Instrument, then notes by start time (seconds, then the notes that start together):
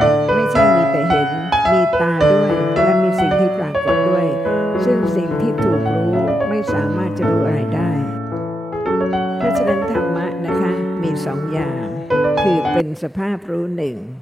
grand piano
0.01 D3 D5
0.28 B4
0.55 C#3 E5
1.10 F#5
1.52 G#5
1.65 E5
1.93 B4
2.21 D3 D5
2.49 E3
2.76 F#3 E5
3.18 F#5
3.31 D5
3.75 C#5
3.88 E3 C#5
4.45 G#3 B4
4.75 F#3
5.03 E3
5.31 D3
5.58 A2 C#4 A4
5.72 C#5
5.86 F#5
6.13 C#3 E5
6.28 D5
6.40 C#5
6.67 G#2 D4 B4
7.22 A2 C#4 A4
7.78 C#3
8.32 E3
8.72 G#4
8.86 F#3 C#4 A4
9.01 C#5
9.13 F#5
9.41 C#3 E5
9.55 D5
9.67 C#5
9.82 A4
9.94 F3 C#4 B4
10.48 F#3 C#4 A4
11.03 D3
11.57 E3
12.10 D3 B3 B4
12.24 D5
12.37 G#5
12.65 D4 F#5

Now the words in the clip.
ไม่ใช่มีแต่เห็นมีตาด้วยและมีสิ่งที่ปรากฏด้วยซึ่งสิ่งที่ถูกรู้ไม่สามารถจะรู้อะไรได้เพราะฉะนั้นธรรมะนะคะมีสองอย่างคือเป็นสภาพรู้หนึ่ง